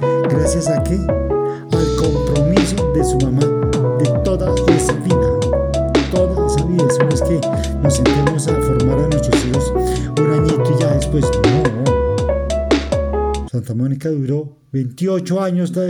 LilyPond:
<<
  \new Staff \with { instrumentName = "Grand piano" } { \time 4/4 \key b \dorian \tempo 4 = 142 b'4 cis''8 e''4 cis''8 gis'8 r8 | a'4 b'8 d''4 b'8 fis'8 r8 | a'4 b'8 d''4 b'8 fis'8 r8 | b'4 cis''8 e''4 cis''8 gis'8 r8 |
b'4 cis''8 e''4 cis''8 gis'8 r8 | a'4 b'8 d''4 b'8 fis'8 r8 | a'4 b'8 d''4 b'8 fis'8 r8 | b'4 cis''8 e''4 cis''8 gis'8 r8 | }
  \new Staff \with { instrumentName = "Ambient pad" } { \time 4/4 \key b \dorian << { <cis gis e'>2. r4 | <d a fis'>1~ | <d a fis'>1 | <cis gis e'>1~ |
<cis gis e'>1 | <d a fis'>1~ | <d a fis'>1 | <cis gis e'>1 | } \\ { b2. r4 | b1~ | b1~ | b1~ |
b1~ | b1~ | b1 | b1 | } >> }
  \new Staff \with { instrumentName = "Synth keys" } { \time 4/4 \key b \dorian <cis b e'>4. r16 <cis b e'>8. <cis b e'>4~ <cis b e'>16 r16 | <b, a d'>8. <b, a d'>8. <b, a d'>4.~ <b, a d'>16 r16 <b, a d'>8 | <b, a d'>8. <b, a d'>8. <b, a d'>8. r16 <b, a d'>8. r16 <b, a d'>8 | <cis b e'>8. <cis b e'>8. <cis b e'>4.~ <cis b e'>16 r16 <cis b e'>8 |
<cis b e'>8. <cis b e'>8. <cis b e'>8. r16 <cis b e'>8. r16 <cis b e'>8 | <b, a d'>8. <b, a d'>8. <b, a d'>4.~ <b, a d'>16 r16 <b, a d'>8 | r1 | r1 | }
  \new Staff \with { instrumentName = "808-style bass" } { \clef bass \time 4/4 \key b \dorian r8 cis16 cis,8 r8 cis,8. cis,8 r4 | b,,8. b,,4.~ b,,16 b,,4~ b,,16 r16 | r8 b,,16 b,4 b,,8. b,,8 b,16 b,,16 r8 | cis,8 gis,16 cis,4.~ cis,16 cis,4~ cis,16 r16 |
r8 cis16 cis,8 r8 cis,8. cis,4 r8 | b,,8. b,,4.~ b,,16 b,,4~ b,,16 r16 | r8 b,,16 b,4 b,,8. b,,8 b,16 b,,16 r8 | cis,8 gis,16 cis,4.~ cis,16 cis,4~ cis,16 r16 | }
  \new DrumStaff \with { instrumentName = "Drums" } \drummode { \time 4/4 r4 r4 r4 r4 | <cymc hh>8. hh16 r8 hh8 <hh sn>8 hh8 r8 hh8 | hh8. hh16 r8 hh8 hh8. hh16 <hh sn>8 <hh ss>8 | hh8. hh16 r8 hh8 <hh sn>8 hh8 r8 hh8 |
hh16 ss16 ss16 hh16 r8 hh8 hh8. hh16 <hh sn>8 <hh ss>8 | hh8. hh16 r8 hh8 <hh sn>8 hh8 r8 hh8 | hh8. hh16 r8 hh8 hh8. hh16 <hh sn>8 <hh ss>8 | hh8. hh16 r8 hh8 <hh sn>8 hh8 r8 hh8 | }
>>